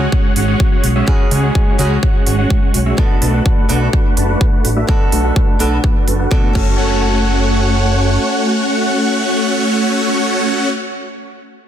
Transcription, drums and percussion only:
0.12 kick
0.36 open hi-hat
0.60 kick
0.84 open hi-hat
1.08 kick
1.31 open hi-hat
1.55 kick
1.79 open hi-hat
2.03 kick
2.27 open hi-hat
2.50 kick
2.74 open hi-hat
2.98 kick
3.22 open hi-hat
3.46 kick
3.69 open hi-hat
3.93 kick
4.17 open hi-hat
4.41 kick
4.65 open hi-hat
4.89 kick
5.12 open hi-hat
5.36 kick
5.60 open hi-hat
5.84 kick
6.08 open hi-hat
6.31 kick
6.55 kick, crash

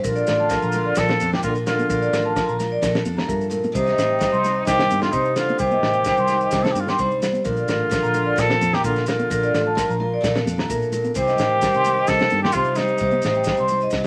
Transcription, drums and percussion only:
0.04 kick, maracas
0.16 maracas
0.27 snare, maracas
0.50 kick, snare, maracas
0.62 maracas
0.72 low conga, maracas
0.95 kick, snare, maracas
1.08 snare, high conga, maracas
1.20 high conga, maracas
1.33 snare, high conga, low conga
1.43 kick, maracas
1.55 maracas
1.67 snare, low conga, maracas
1.79 high conga, maracas
1.90 kick, maracas
2.02 maracas
2.13 snare, maracas
2.36 kick, snare, maracas
2.49 maracas
2.60 snare, low conga, maracas
2.83 kick, snare, maracas
2.95 snare, high conga, maracas
3.05 high conga, maracas
3.18 snare, high conga, low conga
3.29 kick, maracas
3.41 maracas
3.51 low conga, maracas
3.64 high conga, maracas
3.75 kick, maracas
3.87 snare, maracas
3.98 snare, maracas
4.21 kick, snare, maracas
4.34 maracas
4.44 snare, low conga, maracas
4.67 kick, snare, maracas
4.79 snare, high conga, maracas
4.90 high conga, maracas
5.02 snare, high conga, low conga
5.13 kick, maracas
5.25 maracas
5.36 snare, low conga, maracas
5.49 high conga, maracas
5.59 kick, maracas
5.71 high conga, maracas
5.83 snare
5.93 maracas
6.04 kick, snare, maracas
6.17 maracas
6.28 snare, low conga, maracas
6.41 maracas
6.51 kick, snare, maracas
6.64 snare, high conga, maracas
6.75 high conga, maracas
6.87 snare, high conga, low conga, maracas
6.98 kick, maracas
7.11 maracas
7.20 snare, low conga, maracas
7.33 high conga, maracas
7.45 kick, maracas
7.57 maracas
7.68 snare, maracas
7.91 kick, snare, maracas
8.04 maracas
8.14 low conga, maracas
8.38 kick, snare, maracas
8.49 snare, high conga, maracas
8.61 high conga, maracas
8.73 snare, high conga, low conga
8.84 kick, maracas
8.96 snare, maracas
9.06 snare, low conga, maracas
9.19 high conga, maracas
9.31 kick, maracas
9.43 maracas
9.54 snare, maracas
9.77 kick, snare, maracas
9.90 maracas
10.00 low conga
10.24 kick, snare, maracas
10.35 snare, high conga, maracas
10.47 high conga, maracas
10.58 snare, high conga, low conga
10.70 kick, maracas
10.82 maracas
10.92 low conga, maracas
11.04 high conga, maracas
11.15 kick, maracas
11.28 snare, maracas
11.38 snare, maracas
11.61 kick, snare, maracas
11.74 maracas
11.85 low conga, maracas
12.07 kick, snare, maracas
12.19 snare, high conga, maracas
12.30 high conga, maracas
12.45 snare, high conga, low conga
12.52 kick, maracas
12.64 maracas
12.75 snare, low conga, maracas
12.88 maracas
12.98 kick, maracas
13.11 high conga, maracas
13.22 snare, maracas
13.34 maracas
13.44 kick, snare, maracas
13.57 maracas
13.68 low conga, maracas
13.81 maracas
13.90 kick, snare, maracas

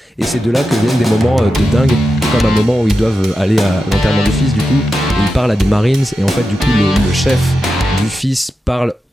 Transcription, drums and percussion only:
0.22 snare
0.55 snare
0.71 snare
0.88 snare
1.04 snare
1.21 mid tom
1.38 mid tom
1.55 kick, ride
1.89 ride
2.22 snare, ride
2.40 kick
2.57 ride
2.90 kick, ride
3.24 ride
3.58 snare, ride
3.92 kick, ride
4.26 kick, ride
4.60 ride
4.92 snare, ride
5.10 kick
5.27 ride
5.60 kick, ride
5.94 ride
6.28 snare, ride
6.62 kick, ride
6.96 kick, crash
7.29 ride
7.64 snare, ride
7.81 kick
7.98 ride

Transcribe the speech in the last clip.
Et c'est de là que viennent des moments euh, de dingue, comme un moment où ils doivent aller à l'enterrement du fils, du coup, et ils parlent à des Marines, et en fait, du coup, le, le chef du fils parle